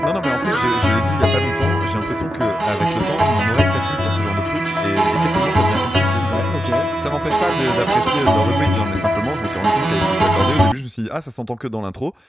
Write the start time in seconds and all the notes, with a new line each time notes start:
Already playing: E2 B2 E3
0.03 tabla na
0.23 C#4
0.42 E3 B3, tabla te
0.53 tabla te
0.63 E4, tabla ke
0.73 tabla te
0.83 C#4, tabla na, tabla ge
0.92 E3
1.03 tabla ge
1.22 G#4, tabla tin, tabla ge
1.41 E2 E4
1.61 E4, tabla tin, tabla ge
1.80 E4
1.87 B2
2.01 E4, tabla te
2.12 tabla te
2.21 tabla ke
2.31 tabla te
2.36 E3
2.40 E4, tabla na
2.60 G#3
2.79 E3, tabla te
2.84 E3
2.90 tabla te
2.99 F#3 E4, tabla ke
3.10 tabla te
3.18 G#3 E4, tabla na, tabla ge
3.34 E2
3.39 B3, tabla te
3.54 C#4 E4
3.58 B2, tabla tin, tabla ge
3.68 E4
3.78 E4
3.97 E4, tabla tin, tabla ge
4.06 E3 E4
4.16 E4
4.26 E4
4.37 tabla na
4.45 E4
4.55 E3 E4
4.65 E4
4.75 E4, tabla na
4.85 E4
4.96 G#3
5.03 E2 E4
5.15 E3, tabla te
5.24 E4, tabla te
5.34 F#3, tabla ke
5.43 E4, tabla te
5.51 B2 G#3
5.55 tabla na, tabla ge
5.63 E4
5.75 B3, tabla te
5.94 C#4, tabla tin, tabla ge
5.99 E3
6.03 E4
6.32 E4, tabla tin, tabla ge
6.43 E4
6.48 E3
6.54 E4
6.64 E4
6.72 E4, tabla na
6.83 E4
6.92 E2 E4
7.02 E4
7.10 E4, tabla te
7.21 E4
7.30 G#3, tabla te
7.39 B2 E4
7.48 E3, tabla te
7.59 E4, tabla te
7.67 F#3, tabla ke
7.79 tabla te
7.87 G#3, tabla te
7.92 E3
7.98 tabla te
8.06 B3, tabla ke
8.17 E4, tabla te
8.26 C#4, tabla tin, tabla ge
8.37 E3 E4
8.47 E4
8.57 E4
8.66 tabla tin, tabla ge
8.75 E4
8.85 E2 E4, tabla na
8.95 E4, tabla ke
9.04 E4, tabla na
9.15 E4
9.24 E4
9.34 B2 E4
9.44 E4, tabla te
9.54 E4
9.63 G#3, tabla te
9.73 E4
9.82 E3, tabla te
9.92 E4, tabla te
10.01 F#3, tabla ke
10.11 E4, tabla te
10.20 G#3, tabla na, tabla ge
10.29 E3 E4
10.38 B3, tabla ge
10.53 E4
10.59 C#4, tabla tin, tabla ge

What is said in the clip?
Non, non, mais en plus, je, je l'ai dit il y a pas longtemps, j'ai l'impression que avec le temps, mon oreille s'affine sur ce genre de truc et effectivement, ça devient compliqué. Ouais, ok. Ça m'empêche pas d'apprécier Under the Bridge, hein, mais simplement, je me suis rendu compte qu'elle était désaccordée. Au début, je me suis dit, ah, ça s'entend que dans l'intro.